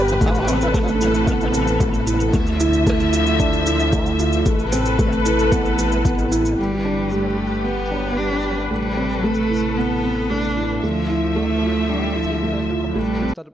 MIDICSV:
0, 0, Header, 1, 6, 480
1, 0, Start_track
1, 0, Key_signature, 0, "minor"
1, 0, Tempo, 530973
1, 192, Time_signature, 4, 2, 24, 8
1, 12057, End_track
2, 0, Start_track
2, 0, Title_t, "String section"
2, 0, Program_c, 0, 48
2, 0, Note_on_c, 0, 50, 67
2, 0, Note_on_c, 0, 67, 74
2, 0, Note_on_c, 0, 71, 63
2, 170, Note_off_c, 0, 67, 0
2, 172, Note_off_c, 0, 50, 0
2, 194, Note_on_c, 0, 48, 70
2, 194, Note_on_c, 0, 69, 79
2, 2075, Note_off_c, 0, 71, 0
2, 2094, Note_off_c, 0, 48, 0
2, 2094, Note_off_c, 0, 69, 0
2, 2116, Note_on_c, 0, 53, 65
2, 2116, Note_on_c, 0, 76, 78
2, 2117, Note_on_c, 0, 50, 74
2, 4015, Note_off_c, 0, 50, 0
2, 4015, Note_off_c, 0, 53, 0
2, 4015, Note_off_c, 0, 76, 0
2, 4035, Note_on_c, 0, 69, 81
2, 4037, Note_on_c, 0, 71, 71
2, 4038, Note_on_c, 0, 48, 76
2, 5934, Note_off_c, 0, 69, 0
2, 5935, Note_off_c, 0, 71, 0
2, 5936, Note_off_c, 0, 48, 0
2, 5947, Note_on_c, 0, 71, 51
2, 5948, Note_on_c, 0, 67, 60
2, 5949, Note_on_c, 0, 50, 54
2, 7851, Note_off_c, 0, 50, 0
2, 7851, Note_off_c, 0, 67, 0
2, 7875, Note_on_c, 0, 69, 68
2, 7876, Note_on_c, 0, 48, 57
2, 9753, Note_off_c, 0, 71, 0
2, 9774, Note_off_c, 0, 69, 0
2, 9775, Note_off_c, 0, 48, 0
2, 9791, Note_on_c, 0, 50, 60
2, 9791, Note_on_c, 0, 76, 63
2, 9792, Note_on_c, 0, 53, 56
2, 11692, Note_off_c, 0, 50, 0
2, 11692, Note_off_c, 0, 76, 0
2, 11693, Note_off_c, 0, 53, 0
2, 11703, Note_on_c, 0, 71, 56
2, 11708, Note_on_c, 0, 48, 60
2, 11709, Note_on_c, 0, 69, 69
2, 12057, Note_off_c, 0, 48, 0
2, 12057, Note_off_c, 0, 69, 0
2, 12057, Note_off_c, 0, 71, 0
2, 12057, End_track
3, 0, Start_track
3, 0, Title_t, "Felt piano"
3, 0, Program_c, 1, 0
3, 0, Control_c, 1, 64, 127
3, 0, Note_on_c, 1, 55, 73
3, 0, Note_on_c, 1, 59, 78
3, 0, Note_on_c, 1, 62, 74
3, 0, Note_on_c, 1, 67, 66
3, 181, Note_off_c, 1, 67, 0
3, 191, Note_on_c, 1, 57, 78
3, 204, Control_c, 1, 64, 0
3, 205, Note_off_c, 1, 62, 0
3, 209, Note_off_c, 1, 55, 0
3, 211, Note_off_c, 1, 59, 0
3, 328, Note_off_c, 1, 57, 0
3, 378, Control_c, 1, 64, 127
3, 433, Note_on_c, 1, 60, 87
3, 660, Note_off_c, 1, 60, 0
3, 671, Note_on_c, 1, 57, 101
3, 809, Note_off_c, 1, 57, 0
3, 911, Note_on_c, 1, 64, 67
3, 1140, Note_off_c, 1, 64, 0
3, 1152, Note_on_c, 1, 59, 75
3, 1380, Note_off_c, 1, 59, 0
3, 1390, Note_on_c, 1, 60, 72
3, 1528, Note_off_c, 1, 60, 0
3, 1631, Note_on_c, 1, 57, 73
3, 1768, Note_off_c, 1, 57, 0
3, 1871, Note_on_c, 1, 64, 73
3, 2100, Note_off_c, 1, 64, 0
3, 2113, Note_on_c, 1, 57, 77
3, 2124, Control_c, 1, 64, 0
3, 2249, Note_off_c, 1, 57, 0
3, 2261, Control_c, 1, 64, 127
3, 2354, Note_on_c, 1, 64, 98
3, 2581, Note_off_c, 1, 64, 0
3, 2594, Note_on_c, 1, 57, 100
3, 2730, Note_off_c, 1, 57, 0
3, 2831, Note_on_c, 1, 65, 70
3, 3060, Note_off_c, 1, 65, 0
3, 3069, Note_on_c, 1, 62, 81
3, 3299, Note_off_c, 1, 62, 0
3, 3311, Note_on_c, 1, 64, 76
3, 3448, Note_off_c, 1, 64, 0
3, 3551, Note_on_c, 1, 57, 75
3, 3689, Note_off_c, 1, 57, 0
3, 3793, Note_on_c, 1, 65, 73
3, 4021, Note_off_c, 1, 65, 0
3, 4031, Note_on_c, 1, 57, 81
3, 4044, Control_c, 1, 64, 0
3, 4168, Note_off_c, 1, 57, 0
3, 4199, Control_c, 1, 64, 127
3, 4271, Note_on_c, 1, 60, 94
3, 4499, Note_off_c, 1, 60, 0
3, 4510, Note_on_c, 1, 57, 97
3, 4648, Note_off_c, 1, 57, 0
3, 4751, Note_on_c, 1, 64, 71
3, 4980, Note_off_c, 1, 64, 0
3, 4991, Note_on_c, 1, 59, 77
3, 5219, Note_off_c, 1, 59, 0
3, 5233, Note_on_c, 1, 64, 75
3, 5461, Note_off_c, 1, 64, 0
3, 5472, Note_on_c, 1, 59, 74
3, 5700, Note_off_c, 1, 59, 0
3, 5711, Note_on_c, 1, 64, 93
3, 5939, Note_off_c, 1, 64, 0
3, 5952, Note_on_c, 1, 55, 62
3, 5964, Control_c, 1, 64, 0
3, 6089, Note_off_c, 1, 55, 0
3, 6111, Control_c, 1, 64, 127
3, 6192, Note_on_c, 1, 62, 69
3, 6420, Note_off_c, 1, 62, 0
3, 6428, Note_on_c, 1, 55, 78
3, 6567, Note_off_c, 1, 55, 0
3, 6668, Note_on_c, 1, 67, 55
3, 6898, Note_off_c, 1, 67, 0
3, 6909, Note_on_c, 1, 59, 62
3, 7138, Note_off_c, 1, 59, 0
3, 7151, Note_on_c, 1, 62, 56
3, 7288, Note_off_c, 1, 62, 0
3, 7390, Note_on_c, 1, 55, 62
3, 7528, Note_off_c, 1, 55, 0
3, 7629, Note_on_c, 1, 67, 53
3, 7858, Note_off_c, 1, 67, 0
3, 7871, Note_on_c, 1, 57, 59
3, 7885, Control_c, 1, 64, 0
3, 8008, Note_off_c, 1, 57, 0
3, 8028, Control_c, 1, 64, 127
3, 8110, Note_on_c, 1, 60, 73
3, 8339, Note_off_c, 1, 60, 0
3, 8351, Note_on_c, 1, 57, 78
3, 8488, Note_off_c, 1, 57, 0
3, 8591, Note_on_c, 1, 64, 55
3, 8820, Note_off_c, 1, 64, 0
3, 8830, Note_on_c, 1, 59, 60
3, 9059, Note_off_c, 1, 59, 0
3, 9071, Note_on_c, 1, 60, 58
3, 9208, Note_off_c, 1, 60, 0
3, 9313, Note_on_c, 1, 57, 59
3, 9449, Note_off_c, 1, 57, 0
3, 9553, Note_on_c, 1, 64, 55
3, 9781, Note_off_c, 1, 64, 0
3, 9794, Note_on_c, 1, 57, 62
3, 9805, Control_c, 1, 64, 0
3, 9930, Note_off_c, 1, 57, 0
3, 9960, Control_c, 1, 64, 127
3, 10031, Note_on_c, 1, 64, 75
3, 10260, Note_off_c, 1, 64, 0
3, 10270, Note_on_c, 1, 57, 76
3, 10408, Note_off_c, 1, 57, 0
3, 10513, Note_on_c, 1, 65, 54
3, 10741, Note_off_c, 1, 65, 0
3, 10750, Note_on_c, 1, 62, 66
3, 10979, Note_off_c, 1, 62, 0
3, 10989, Note_on_c, 1, 64, 61
3, 11127, Note_off_c, 1, 64, 0
3, 11233, Note_on_c, 1, 57, 59
3, 11369, Note_off_c, 1, 57, 0
3, 11475, Note_on_c, 1, 65, 61
3, 11701, Note_off_c, 1, 65, 0
3, 11710, Note_on_c, 1, 57, 64
3, 11725, Control_c, 1, 64, 0
3, 11848, Note_off_c, 1, 57, 0
3, 11857, Control_c, 1, 64, 127
3, 11953, Note_on_c, 1, 60, 73
3, 12057, Note_off_c, 1, 60, 0
3, 12057, End_track
4, 0, Start_track
4, 0, Title_t, "Cello"
4, 0, Program_c, 2, 42
4, 5946, Note_on_c, 2, 55, 72
4, 6428, Note_on_c, 2, 57, 75
4, 6442, Note_off_c, 2, 55, 0
4, 6910, Note_on_c, 2, 59, 81
4, 6923, Note_off_c, 2, 57, 0
4, 7385, Note_on_c, 2, 62, 82
4, 7399, Note_off_c, 2, 59, 0
4, 7748, Note_off_c, 2, 62, 0
4, 7869, Note_on_c, 2, 55, 76
4, 8347, Note_on_c, 2, 57, 82
4, 8360, Note_off_c, 2, 55, 0
4, 8826, Note_on_c, 2, 59, 85
4, 8840, Note_off_c, 2, 57, 0
4, 9305, Note_on_c, 2, 62, 77
4, 9318, Note_off_c, 2, 59, 0
4, 9668, Note_off_c, 2, 62, 0
4, 9785, Note_on_c, 2, 53, 72
4, 10263, Note_on_c, 2, 57, 75
4, 10277, Note_off_c, 2, 53, 0
4, 10750, Note_on_c, 2, 55, 75
4, 10763, Note_off_c, 2, 57, 0
4, 10988, Note_on_c, 2, 53, 64
4, 11002, Note_off_c, 2, 55, 0
4, 11470, Note_off_c, 2, 53, 0
4, 11714, Note_on_c, 2, 55, 69
4, 12057, Note_off_c, 2, 55, 0
4, 12057, End_track
5, 0, Start_track
5, 0, Title_t, "Detuned saw bass"
5, 0, Program_c, 3, 39
5, 0, Note_on_c, 3, 31, 89
5, 167, Note_off_c, 3, 31, 0
5, 191, Note_on_c, 3, 33, 87
5, 2088, Note_off_c, 3, 33, 0
5, 2109, Note_on_c, 3, 38, 85
5, 4007, Note_off_c, 3, 38, 0
5, 4032, Note_on_c, 3, 33, 89
5, 5928, Note_off_c, 3, 33, 0
5, 5952, Note_on_c, 3, 31, 76
5, 7848, Note_off_c, 3, 31, 0
5, 7869, Note_on_c, 3, 33, 75
5, 9766, Note_off_c, 3, 33, 0
5, 9790, Note_on_c, 3, 38, 79
5, 11687, Note_off_c, 3, 38, 0
5, 11708, Note_on_c, 3, 33, 76
5, 12057, Note_off_c, 3, 33, 0
5, 12057, End_track
6, 0, Start_track
6, 0, Title_t, "Drums"
6, 74, Note_on_c, 9, 82, 28
6, 165, Note_off_c, 9, 82, 0
6, 191, Note_on_c, 9, 36, 97
6, 193, Note_on_c, 9, 82, 39
6, 281, Note_off_c, 9, 36, 0
6, 284, Note_off_c, 9, 82, 0
6, 314, Note_on_c, 9, 82, 19
6, 404, Note_off_c, 9, 82, 0
6, 432, Note_on_c, 9, 82, 65
6, 523, Note_off_c, 9, 82, 0
6, 552, Note_on_c, 9, 82, 28
6, 643, Note_off_c, 9, 82, 0
6, 671, Note_on_c, 9, 36, 98
6, 673, Note_on_c, 9, 82, 39
6, 761, Note_off_c, 9, 36, 0
6, 763, Note_off_c, 9, 82, 0
6, 794, Note_on_c, 9, 82, 20
6, 884, Note_off_c, 9, 82, 0
6, 914, Note_on_c, 9, 82, 71
6, 1004, Note_off_c, 9, 82, 0
6, 1033, Note_on_c, 9, 82, 28
6, 1123, Note_off_c, 9, 82, 0
6, 1151, Note_on_c, 9, 36, 91
6, 1152, Note_on_c, 9, 82, 35
6, 1241, Note_off_c, 9, 36, 0
6, 1243, Note_off_c, 9, 82, 0
6, 1274, Note_on_c, 9, 82, 19
6, 1364, Note_off_c, 9, 82, 0
6, 1391, Note_on_c, 9, 82, 68
6, 1481, Note_off_c, 9, 82, 0
6, 1513, Note_on_c, 9, 82, 28
6, 1603, Note_off_c, 9, 82, 0
6, 1631, Note_on_c, 9, 36, 97
6, 1631, Note_on_c, 9, 82, 38
6, 1721, Note_off_c, 9, 36, 0
6, 1722, Note_off_c, 9, 82, 0
6, 1752, Note_on_c, 9, 82, 20
6, 1842, Note_off_c, 9, 82, 0
6, 1872, Note_on_c, 9, 82, 64
6, 1962, Note_off_c, 9, 82, 0
6, 1990, Note_on_c, 9, 82, 29
6, 2081, Note_off_c, 9, 82, 0
6, 2110, Note_on_c, 9, 36, 96
6, 2110, Note_on_c, 9, 82, 36
6, 2201, Note_off_c, 9, 36, 0
6, 2201, Note_off_c, 9, 82, 0
6, 2229, Note_on_c, 9, 82, 17
6, 2320, Note_off_c, 9, 82, 0
6, 2350, Note_on_c, 9, 82, 68
6, 2441, Note_off_c, 9, 82, 0
6, 2470, Note_on_c, 9, 82, 30
6, 2560, Note_off_c, 9, 82, 0
6, 2591, Note_on_c, 9, 36, 92
6, 2592, Note_on_c, 9, 82, 37
6, 2681, Note_off_c, 9, 36, 0
6, 2683, Note_off_c, 9, 82, 0
6, 2713, Note_on_c, 9, 82, 19
6, 2803, Note_off_c, 9, 82, 0
6, 2831, Note_on_c, 9, 82, 66
6, 2921, Note_off_c, 9, 82, 0
6, 2951, Note_on_c, 9, 82, 27
6, 3041, Note_off_c, 9, 82, 0
6, 3071, Note_on_c, 9, 36, 92
6, 3071, Note_on_c, 9, 82, 39
6, 3161, Note_off_c, 9, 36, 0
6, 3161, Note_off_c, 9, 82, 0
6, 3192, Note_on_c, 9, 82, 19
6, 3283, Note_off_c, 9, 82, 0
6, 3311, Note_on_c, 9, 82, 67
6, 3402, Note_off_c, 9, 82, 0
6, 3431, Note_on_c, 9, 82, 25
6, 3521, Note_off_c, 9, 82, 0
6, 3550, Note_on_c, 9, 36, 89
6, 3550, Note_on_c, 9, 82, 38
6, 3640, Note_off_c, 9, 82, 0
6, 3641, Note_off_c, 9, 36, 0
6, 3671, Note_on_c, 9, 82, 19
6, 3761, Note_off_c, 9, 82, 0
6, 3790, Note_on_c, 9, 82, 66
6, 3881, Note_off_c, 9, 82, 0
6, 3910, Note_on_c, 9, 82, 29
6, 4001, Note_off_c, 9, 82, 0
6, 4029, Note_on_c, 9, 82, 38
6, 4031, Note_on_c, 9, 36, 96
6, 4120, Note_off_c, 9, 82, 0
6, 4121, Note_off_c, 9, 36, 0
6, 4151, Note_on_c, 9, 82, 18
6, 4241, Note_off_c, 9, 82, 0
6, 4269, Note_on_c, 9, 82, 67
6, 4360, Note_off_c, 9, 82, 0
6, 4390, Note_on_c, 9, 82, 32
6, 4480, Note_off_c, 9, 82, 0
6, 4511, Note_on_c, 9, 36, 99
6, 4511, Note_on_c, 9, 82, 41
6, 4601, Note_off_c, 9, 36, 0
6, 4601, Note_off_c, 9, 82, 0
6, 4631, Note_on_c, 9, 82, 21
6, 4721, Note_off_c, 9, 82, 0
6, 4751, Note_on_c, 9, 82, 74
6, 4842, Note_off_c, 9, 82, 0
6, 4873, Note_on_c, 9, 82, 27
6, 4963, Note_off_c, 9, 82, 0
6, 4991, Note_on_c, 9, 36, 100
6, 4991, Note_on_c, 9, 82, 41
6, 5081, Note_off_c, 9, 36, 0
6, 5081, Note_off_c, 9, 82, 0
6, 5111, Note_on_c, 9, 82, 19
6, 5201, Note_off_c, 9, 82, 0
6, 5230, Note_on_c, 9, 82, 66
6, 5320, Note_off_c, 9, 82, 0
6, 5350, Note_on_c, 9, 82, 25
6, 5440, Note_off_c, 9, 82, 0
6, 5470, Note_on_c, 9, 36, 98
6, 5470, Note_on_c, 9, 82, 38
6, 5560, Note_off_c, 9, 36, 0
6, 5561, Note_off_c, 9, 82, 0
6, 5592, Note_on_c, 9, 82, 21
6, 5682, Note_off_c, 9, 82, 0
6, 5713, Note_on_c, 9, 82, 64
6, 5804, Note_off_c, 9, 82, 0
6, 5833, Note_on_c, 9, 82, 30
6, 5923, Note_off_c, 9, 82, 0
6, 12057, End_track
0, 0, End_of_file